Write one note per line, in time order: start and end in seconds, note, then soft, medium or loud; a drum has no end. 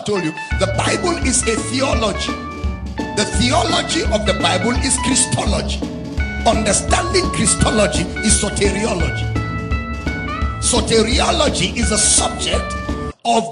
0.16 0.36 A5 medium
0.37 0.50 A5 medium
0.51 0.72 A1 medium
0.51 1.19 A2 medium
0.51 0.86 F#5 medium
0.51 kick loud
0.51 snare soft
0.73 0.80 A1 soft
0.73 snare soft
0.86 1.07 C#2 medium
0.86 1.07 E3 medium
0.86 1.08 A3 medium
0.86 1.08 C#4 medium
0.86 1.07 E4 medium
0.86 1.06 E5 medium
0.86 snare loud
0.86 hi-hat pedal medium
1.06 1.14 C#2 soft
1.06 1.22 E4 medium
1.06 1.42 F#5 medium
1.06 snare soft
1.10 1.23 C#4 soft
1.15 snare soft
1.22 1.90 E2 medium
1.22 1.42 E2 medium
1.22 kick loud
1.22 snare soft
1.43 1.49 E2 soft
1.43 1.57 E5 medium
1.43 snare soft
1.57 1.78 A2 medium
1.57 1.91 E3 medium
1.57 1.92 A3 medium
1.57 1.92 C#4 medium
1.57 1.92 E4 medium
1.57 1.78 C#5 medium
1.57 snare loud
1.57 hi-hat pedal medium
1.78 1.85 A2 soft
1.78 1.93 E5 medium
1.78 snare soft
1.86 snare soft
1.92 2.13 D2 medium
1.92 2.26 D3 medium
1.92 1.99 D5 medium
1.92 kick loud
1.92 snare soft
2.15 2.20 D2 soft
2.15 2.27 C#5 medium
2.15 snare soft
2.27 2.49 E2 medium
2.27 2.49 D3 medium
2.27 2.49 A3 medium
2.27 2.49 D4 medium
2.27 2.48 F#4 medium
2.27 2.81 D5 medium
2.27 snare loud
2.27 hi-hat pedal medium
2.49 2.56 E2 soft
2.49 2.64 D4 soft
2.49 2.63 F#4 medium
2.49 snare soft
2.57 snare soft
2.64 2.84 F#2 medium
2.64 3.32 A2 medium
2.64 kick loud
2.64 snare soft
2.85 2.91 F#2 soft
2.85 snare soft
2.98 3.20 B1 loud
2.98 3.19 D3 medium
2.98 3.20 A3 medium
2.98 3.20 D4 medium
2.98 3.19 F#4 medium
2.98 3.18 A5 loud
2.98 snare loud
2.98 hi-hat pedal medium
3.20 3.27 B1 soft
3.20 3.35 D4 medium
3.20 3.34 F#4 medium
3.20 3.33 A5 loud
3.20 snare soft
3.27 snare soft
3.33 3.55 A1 medium
3.33 4.02 A2 medium
3.33 3.68 F#5 medium
3.33 kick loud
3.33 snare soft
3.56 3.62 A1 soft
3.56 snare soft
3.68 3.90 C2 medium
3.68 3.90 E3 medium
3.68 3.91 A3 medium
3.68 3.91 C#4 medium
3.68 3.89 E4 medium
3.68 3.90 E5 medium
3.68 snare loud
3.68 hi-hat pedal medium
3.90 3.97 C2 soft
3.90 4.05 C#4 soft
3.90 4.04 E4 medium
3.90 4.26 F#5 medium
3.90 snare soft
3.98 snare soft
4.05 4.25 C#2 medium
4.05 4.73 E2 medium
4.05 kick loud
4.05 snare soft
4.26 4.32 C#2 soft
4.26 4.39 E5 medium
4.26 snare soft
4.39 4.60 A1 loud
4.39 4.61 E3 medium
4.39 4.61 A3 medium
4.39 4.62 C#4 medium
4.39 4.60 E4 medium
4.39 4.61 E5 loud
4.39 snare loud
4.39 hi-hat pedal medium
4.61 4.67 A1 soft
4.61 4.76 C#4 soft
4.61 4.75 E4 medium
4.61 4.74 F#5 loud
4.61 snare soft
4.69 snare soft
4.75 4.96 E2 medium
4.75 5.44 A2 medium
4.75 4.97 A5 loud
4.75 kick loud
4.75 snare soft
4.97 5.03 E2 soft
4.97 5.11 B5 loud
4.97 snare soft
5.11 5.30 B1 medium
5.11 5.32 E3 medium
5.11 5.32 A3 medium
5.11 5.33 C#4 medium
5.11 5.31 E4 medium
5.11 5.64 A5 medium
5.11 snare loud
5.11 hi-hat pedal medium
5.32 5.38 B1 soft
5.32 5.47 C#4 soft
5.32 5.46 E4 medium
5.32 snare soft
5.40 snare soft
5.46 5.66 C#2 medium
5.46 6.15 E2 medium
5.46 kick loud
5.46 snare soft
5.68 5.74 C#2 soft
5.68 snare soft
5.82 6.02 B1 medium
5.82 6.03 E3 medium
5.82 6.03 A3 medium
5.82 6.04 C#4 medium
5.82 6.02 E4 medium
5.82 snare loud
5.82 hi-hat pedal medium
6.03 6.09 B1 soft
6.03 6.18 C#4 medium
6.03 6.17 E4 medium
6.03 snare soft
6.11 snare soft
6.17 6.38 C#2 medium
6.17 6.86 A2 medium
6.17 6.55 F#5 loud
6.17 kick loud
6.17 snare soft
6.17 crash loud
6.39 6.45 C#2 soft
6.39 snare soft
6.52 6.73 E2 medium
6.52 6.73 E3 medium
6.52 6.74 A3 medium
6.52 6.74 C#4 loud
6.52 6.73 E4 loud
6.52 6.87 E5 medium
6.52 kick medium
6.52 snare loud
6.52 hi-hat pedal medium
6.75 6.82 E2 soft
6.75 6.89 C#4 soft
6.75 6.88 E4 medium
6.75 snare soft
6.88 7.57 E2 medium
6.88 7.09 A2 medium
6.88 7.47 C#5 medium
6.88 kick loud
6.88 snare soft
7.10 7.16 A2 soft
7.10 snare soft
7.17 snare soft
7.23 7.44 G2 medium
7.23 7.44 E3 medium
7.23 7.44 A3 medium
7.23 7.45 C#4 loud
7.23 7.44 E4 medium
7.23 kick medium
7.23 snare loud
7.23 hi-hat pedal medium
7.45 7.51 G2 soft
7.45 7.59 C#4 soft
7.45 7.59 E4 medium
7.45 7.60 E5 medium
7.45 snare soft
7.59 7.80 F#2 medium
7.59 7.93 D3 loud
7.59 8.15 F#5 loud
7.59 kick loud
7.59 snare soft
7.81 7.87 F#2 soft
7.81 snare soft
7.95 8.15 E2 medium
7.95 8.15 D3 medium
7.95 8.15 A3 medium
7.95 8.16 D4 loud
7.95 8.14 F#4 medium
7.95 kick medium
7.95 snare loud
7.95 hi-hat pedal medium
8.16 8.22 E2 soft
8.16 8.30 D4 medium
8.16 8.29 F#4 medium
8.16 8.65 F#5 loud
8.16 snare soft
8.30 8.50 D2 medium
8.30 8.98 A2 medium
8.30 kick loud
8.30 snare soft
8.51 8.57 D2 soft
8.51 snare soft
8.58 snare soft
8.64 8.85 B1 loud
8.64 8.85 D3 medium
8.64 8.86 A3 medium
8.64 8.86 D4 medium
8.64 8.84 F#4 loud
8.64 9.00 A5 loud
8.64 kick medium
8.64 snare loud
8.64 hi-hat pedal medium
8.86 8.94 B1 soft
8.86 9.00 D4 soft
8.86 8.99 F#4 medium
8.86 snare soft
9.00 9.20 A1 medium
9.00 9.68 A2 loud
9.00 9.35 F#5 loud
9.00 kick loud
9.00 snare soft
9.22 9.29 A1 soft
9.22 snare soft
9.35 9.56 G1 medium
9.35 9.56 E3 medium
9.35 9.56 A3 medium
9.35 9.57 C#4 medium
9.35 9.55 E4 loud
9.35 9.69 E5 medium
9.35 kick medium
9.35 snare loud
9.35 hi-hat pedal medium
9.56 9.63 G1 soft
9.56 9.71 C#4 soft
9.56 9.70 E4 medium
9.56 snare soft
9.70 9.92 F#1 medium
9.70 10.39 E2 medium
9.70 10.07 E5 medium
9.70 kick loud
9.70 snare soft
9.93 9.98 F#1 soft
9.93 snare soft
10.00 snare soft
10.05 10.27 G1 loud
10.05 10.26 E3 medium
10.05 10.27 A3 medium
10.05 10.27 C#4 medium
10.05 10.26 E4 medium
10.05 10.27 F#5 medium
10.05 kick medium
10.05 snare loud
10.05 hi-hat pedal medium
10.27 10.34 G1 soft
10.27 10.42 C#4 soft
10.27 10.41 E4 medium
10.27 10.94 E5 medium
10.27 snare soft
10.41 10.62 A1 medium
10.41 11.09 A2 medium
10.41 kick loud
10.41 snare soft
10.63 10.69 A1 soft
10.63 snare soft
10.70 snare soft
10.76 10.98 B1 medium
10.76 10.97 E3 medium
10.76 10.98 A3 medium
10.76 10.98 C#4 medium
10.76 10.96 E4 medium
10.76 kick medium
10.76 snare loud
10.76 hi-hat pedal medium
10.98 11.05 B1 soft
10.98 11.12 C#4 soft
10.98 11.11 E4 medium
10.98 snare soft
11.11 11.33 C#2 medium
11.11 11.80 E2 medium
11.11 kick loud
11.11 snare soft
11.34 11.39 C#2 soft
11.34 snare soft
11.40 snare soft
11.46 11.68 E2 medium
11.46 11.68 E3 medium
11.46 11.68 A3 medium
11.46 11.68 C#4 medium
11.46 11.67 E4 loud
11.46 kick medium
11.46 snare loud
11.46 hi-hat pedal medium
11.68 11.75 E2 soft
11.68 11.83 C#4 soft
11.68 11.82 E4 medium
11.68 snare soft
11.82 12.03 D2 medium
11.82 12.16 D3 medium
11.82 12.18 F#5 medium
11.82 kick loud
11.82 snare soft
12.04 12.10 D2 soft
12.04 snare soft
12.11 snare soft
12.17 12.38 E2 medium
12.17 12.38 D3 medium
12.17 12.38 A3 medium
12.17 12.39 D4 medium
12.17 12.37 F#4 loud
12.17 12.55 E5 medium
12.17 kick medium
12.17 snare loud
12.17 hi-hat pedal medium
12.39 12.45 E2 soft
12.39 12.53 D4 medium
12.39 12.52 F#4 medium
12.39 snare soft
12.53 12.73 F#2 medium
12.53 13.12 A2 medium
12.53 13.12 D5 medium
12.53 kick loud
12.53 snare soft
12.75 12.80 F#2 soft
12.75 snare soft
12.82 snare soft
12.88 13.09 E2 loud
12.88 13.09 D3 loud
12.88 13.09 A3 medium
12.88 13.10 D4 medium
12.88 13.08 F#4 loud
12.88 kick medium
12.88 snare loud
12.88 hi-hat pedal medium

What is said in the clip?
told you the Bible is a theology. The theology of the Bible is Christology. Understanding Christology is soteriology. Soteriology is a subject of